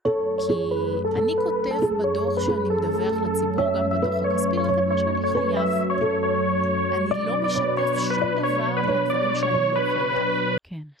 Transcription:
0.05 analog synth pad F#2 F#3 A3 C#4, felt piano A4, supersaw synth C#5
0.38 supersaw synth C#5
0.49 felt piano G#4
0.71 supersaw synth B4
1.04 supersaw synth A4
1.15 felt piano A4
1.38 supersaw synth B4
1.71 supersaw synth A4
1.82 felt piano G#4
2.04 supersaw synth C#5
2.37 supersaw synth B4
2.48 felt piano G#4
2.70 supersaw synth A4
3.58 felt piano C#5, supersaw synth E5
3.91 supersaw synth E5
4.02 felt piano B4
4.24 supersaw synth C#5
4.57 supersaw synth C#5
4.68 felt piano C#5
4.91 supersaw synth C#5
5.24 supersaw synth C#5
5.35 felt piano B4
5.57 supersaw synth E5
5.90 supersaw synth C#5
6.01 felt piano A4
6.23 supersaw synth C#5
7.11 analog synth pad B2 D4 B4, felt piano D5, supersaw synth D5
7.44 supersaw synth D5
7.55 felt piano C#5
7.77 supersaw synth C#5
8.10 supersaw synth B4
8.21 felt piano D5
8.43 supersaw synth C#5
8.77 supersaw synth B4
8.87 felt piano C#5, analog synth pad C#5
9.10 supersaw synth D5
9.43 supersaw synth C#5
9.54 felt piano C#5
9.76 supersaw synth B4

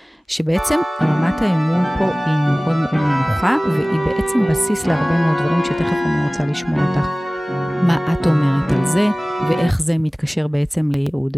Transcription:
0.55 bandoneon F#4 A4 D5
1.00 grand piano B1 B2 D3 A3 B3 F#4, upright bass B1, cello D4, bandoneon A4 D5 F#5
1.49 cello B3, bandoneon E5
1.73 grand piano F#1 F#2 D3 A3 B3 F#4, upright bass F#1, bandoneon F#5
1.84 bandoneon G5
1.96 grand piano B1 B2 D3 A3 B3 F#4, upright bass B1, bandoneon D5 F#5 A5
2.44 grand piano F#1 F#2 D3 A3 B3 F#4, upright bass F#1, bandoneon F#5
2.69 bandoneon E5
2.81 bandoneon F#5
2.93 grand piano E2 E3 G3 B3 G4, upright bass E2, cello E4, bandoneon G5
2.98 bandoneon B4 E5
3.03 bandoneon F#5
3.09 bandoneon G5
3.41 cello G4, bandoneon G4 B4 E5
3.65 grand piano B1 B2 E3 G3 B3 G4, upright bass B1
3.90 upright bass E2, grand piano E2 E3 G3 B3 G4
4.37 upright bass B1, grand piano B1 B2 E3 G3 B3 G4, bandoneon B4
4.43 bandoneon F#5
4.83 upright bass F2, grand piano F2 C#3 F3 G#3 B3 F4, cello F4, bandoneon B4 C#5
4.88 bandoneon G#5
5.35 bandoneon F#5
5.54 grand piano F2 C#3 F3 G#3 B3 F4, upright bass F2
5.59 bandoneon G#5
5.70 bandoneon A#5
5.78 grand piano F2 C#3 F3 G#3 B3 F4, upright bass F2
5.83 bandoneon G#5 B5
6.26 grand piano F2 C#3 F3 G#3 B3 F4, upright bass F2, bandoneon G#5
6.54 bandoneon F#5
6.65 bandoneon G#5
6.75 upright bass F#1, grand piano F#2 C#3 F#3 A#3 F#4, cello F#4, bandoneon C#5 F#5 A#5
7.24 bandoneon A#4 C#5 F#5
7.47 upright bass C#2, grand piano C#2 C#3 F#3 A#3 F#4
7.70 upright bass F#1, grand piano F#2 C#3 F#3 A#3 F#4, cello F#4
8.19 grand piano C#2 C#3 F#3 A#3 F#4, upright bass C#2, bandoneon A#4 C#5 E5
8.50 grand piano G#1, upright bass G#1
8.55 upright bass A1, grand piano A1
8.62 upright bass A#1, grand piano A#1
8.67 upright bass B1, grand piano B1 B2 D3 F#3 B3 F#4, cello F#4, bandoneon B4 D5 F#5
9.18 bandoneon E5
9.39 upright bass F#1, grand piano F#1 F#2 D3 F#3 B3 F#4, bandoneon F#5
9.55 bandoneon G5
9.63 grand piano B1 B2 D3 F#3 B3 F#4, upright bass B1

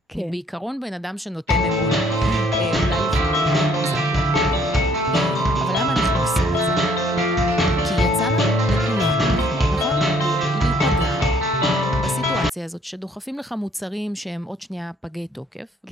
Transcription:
1.49 fingered electric bass A1, clean electric guitar A2 A4, kick, closed hi-hat
1.60 closed hi-hat
1.69 clean electric guitar C4, closed hi-hat
1.81 fingered electric bass A2, closed hi-hat
1.90 clean electric guitar A3 D5, snare, closed hi-hat
2.01 snare, closed hi-hat
2.11 clean electric guitar C4 C5, closed hi-hat
2.22 kick, snare, closed hi-hat
2.32 fingered electric bass A2, clean electric guitar G4, closed hi-hat
2.42 closed hi-hat
2.52 fingered electric bass A2, clean electric guitar E4 E5, closed hi-hat
2.62 fingered electric bass A2, closed hi-hat
2.71 fingered electric bass A1, clean electric guitar C4, snare, closed hi-hat
2.82 fingered electric bass G1, kick
2.91 clean electric guitar A3 C5, open hi-hat
3.03 closed hi-hat
3.12 fingered electric bass D2, clean electric guitar D3 F3 C4 E4 G4, kick, closed hi-hat
3.24 closed hi-hat
3.33 clean electric guitar C4 E5, closed hi-hat
3.44 fingered electric bass D3, snare, closed hi-hat
3.54 clean electric guitar F3, snare, closed hi-hat
3.64 closed hi-hat
3.74 clean electric guitar A3 C5, open hi-hat
3.84 clean electric guitar C4, closed hi-hat
3.94 fingered electric bass D3, clean electric guitar G4, closed hi-hat
4.05 closed hi-hat
4.15 fingered electric bass D3, clean electric guitar E4, kick, closed hi-hat
4.25 fingered electric bass D3, closed hi-hat
4.34 fingered electric bass D2, clean electric guitar C4 A4, snare, closed hi-hat
4.45 fingered electric bass C2, kick, closed hi-hat
4.53 clean electric guitar F3 D5, open hi-hat
4.65 closed hi-hat
4.73 fingered electric bass C2, clean electric guitar C3 A4, kick, closed hi-hat
4.84 closed hi-hat
4.94 clean electric guitar A3, closed hi-hat
5.04 fingered electric bass C3, closed hi-hat
5.14 clean electric guitar G3 D5, snare, closed hi-hat
5.25 closed hi-hat
5.35 clean electric guitar C5, closed hi-hat
5.45 kick, closed hi-hat
5.55 fingered electric bass C3, closed hi-hat
5.66 closed hi-hat
5.75 fingered electric bass C3, clean electric guitar E4 E5, closed hi-hat
5.85 fingered electric bass C3, closed hi-hat
5.95 fingered electric bass C2, clean electric guitar A3, snare, closed hi-hat
6.06 fingered electric bass A#1, kick, closed hi-hat
6.15 clean electric guitar G3 C5, open hi-hat
6.26 closed hi-hat
6.35 fingered electric bass F2, clean electric guitar F2, kick, closed hi-hat
6.46 closed hi-hat
6.55 clean electric guitar A3 E5, closed hi-hat
6.66 fingered electric bass F3, closed hi-hat
6.76 clean electric guitar F3, snare, closed hi-hat
6.87 closed hi-hat
6.97 clean electric guitar A3 C5, open hi-hat
7.07 closed hi-hat
7.17 fingered electric bass F3, clean electric guitar F4 G4, closed hi-hat
7.28 closed hi-hat
7.37 fingered electric bass F3, clean electric guitar C4, kick, closed hi-hat
7.46 fingered electric bass F3, clean electric guitar D4, closed hi-hat
7.58 fingered electric bass F2, clean electric guitar A3 A4, snare, closed hi-hat
7.68 fingered electric bass D2, kick, closed hi-hat
7.78 clean electric guitar F3 D5, open hi-hat
7.88 closed hi-hat
7.97 fingered electric bass A1, clean electric guitar A2 A4, kick, closed hi-hat
8.08 closed hi-hat
8.18 clean electric guitar C4, closed hi-hat
8.29 fingered electric bass A2, closed hi-hat
8.38 clean electric guitar A3 D5, snare, closed hi-hat
8.49 closed hi-hat
8.59 clean electric guitar C4 C5, closed hi-hat
8.69 kick, snare, closed hi-hat
8.77 clean electric guitar F4, closed hi-hat
8.81 fingered electric bass A2
8.86 clean electric guitar G4
8.90 closed hi-hat
8.97 clean electric guitar E4 E5, closed hi-hat
9.02 fingered electric bass A2
9.10 fingered electric bass A2, closed hi-hat
9.18 fingered electric bass A1, clean electric guitar A#2, snare, closed hi-hat
9.30 fingered electric bass C2, kick, snare, closed hi-hat
9.38 clean electric guitar C3 C5, open hi-hat
9.51 closed hi-hat
9.58 fingered electric bass D2, clean electric guitar D3, kick, closed hi-hat
9.71 closed hi-hat
9.77 clean electric guitar C4 E5, closed hi-hat
9.91 fingered electric bass D3, closed hi-hat
9.97 clean electric guitar F3, snare, closed hi-hat
10.11 closed hi-hat
10.20 clean electric guitar C4 C5, open hi-hat
10.31 closed hi-hat
10.39 fingered electric bass D3, clean electric guitar G4, closed hi-hat
10.51 closed hi-hat
10.60 fingered electric bass D3, clean electric guitar E4, kick, closed hi-hat
10.71 fingered electric bass D3, closed hi-hat
10.80 fingered electric bass D2, clean electric guitar C4 A4, snare, closed hi-hat
10.91 fingered electric bass C2, kick, closed hi-hat
11.00 clean electric guitar F3 D5, open hi-hat
11.12 closed hi-hat
11.20 fingered electric bass C2, clean electric guitar C3 A4, kick, closed hi-hat
11.33 closed hi-hat
11.41 clean electric guitar A3, closed hi-hat
11.53 fingered electric bass C3, closed hi-hat
11.62 clean electric guitar G3 D5, snare, closed hi-hat
11.73 snare, closed hi-hat
11.83 clean electric guitar C5, closed hi-hat
11.92 kick, closed hi-hat
12.03 fingered electric bass C3, closed hi-hat
12.14 closed hi-hat
12.23 fingered electric bass C3, clean electric guitar E4 E5, closed hi-hat
12.34 fingered electric bass C3, snare, closed hi-hat
12.43 fingered electric bass C2, clean electric guitar A3, snare, closed hi-hat

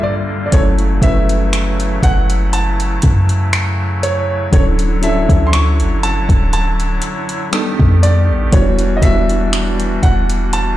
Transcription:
Already playing: 808-style bass G2, pipe organ D3 G3 A#3 F4, tine electric piano G3 A#3 D4 F4 A4
0.03 grand piano D5
0.46 grand piano D5
0.52 808-style bass F#1, pipe organ C#3 F#3 A3 E4, tine electric piano F#3 A3 C#4 E4 A4, grand piano C#5, kick, closed hi-hat
0.79 closed hi-hat
1.02 808-style bass F#1, tine electric piano F#3 A3 C#4 E4 B4, grand piano E5, kick, closed hi-hat
1.29 closed hi-hat
1.53 finger snap, closed hi-hat
1.80 closed hi-hat
2.03 808-style bass F#1, grand piano F#5, kick, closed hi-hat
2.30 closed hi-hat
2.53 grand piano A5, closed hi-hat
2.80 closed hi-hat
3.02 808-style bass F#2, kick, closed hi-hat
3.29 closed hi-hat
3.53 finger snap, closed hi-hat
4.03 grand piano C#5, closed hi-hat
4.51 808-style bass D1, pipe organ D3 E4 C#5, tine electric piano F#3 C#4 D4 E4 A4, grand piano C#5, kick, closed hi-hat
4.79 closed hi-hat
5.01 tine electric piano F#3 C#4 D4 E4 A4, grand piano E5, closed hi-hat
5.29 808-style bass D2, kick, closed hi-hat
5.47 grand piano C6
5.53 grand piano C#6, finger snap, closed hi-hat
5.80 808-style bass F#1, closed hi-hat
6.03 grand piano A5, closed hi-hat
6.29 808-style bass D1, kick, closed hi-hat
6.53 grand piano A5, closed hi-hat
6.80 closed hi-hat
7.02 closed hi-hat
7.29 closed hi-hat
7.52 pipe organ D#3 A3 B3 G4, tine electric piano G3 B3 D4 D#4 A4, finger snap, closed hi-hat
7.80 808-style bass F2, kick
8.03 grand piano D5, closed hi-hat
8.30 808-style bass A1
8.52 808-style bass E1, pipe organ E3 G3 D4 F#4, tine electric piano G3 B3 D4 E4 F#4, grand piano C#5, kick, closed hi-hat
8.79 closed hi-hat
8.97 grand piano D#5
9.02 808-style bass E1, tine electric piano G3 B3 D4 E4 F#4, grand piano E5, kick, closed hi-hat
9.29 closed hi-hat
9.53 finger snap, closed hi-hat
9.80 closed hi-hat
10.03 808-style bass E1, grand piano F#5, kick, closed hi-hat
10.30 closed hi-hat
10.53 grand piano A5, closed hi-hat

